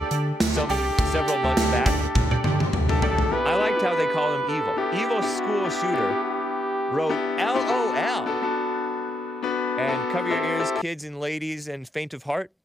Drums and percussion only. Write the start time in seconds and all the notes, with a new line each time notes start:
0.11 closed hi-hat
0.40 snare, closed hi-hat
0.70 open hi-hat
0.99 kick, closed hi-hat
1.28 closed hi-hat
1.57 snare, closed hi-hat
1.86 kick, closed hi-hat
2.15 kick, high tom
2.31 high tom
2.44 mid tom
2.60 mid tom
2.73 mid tom
2.89 mid tom
3.02 floor tom
3.18 floor tom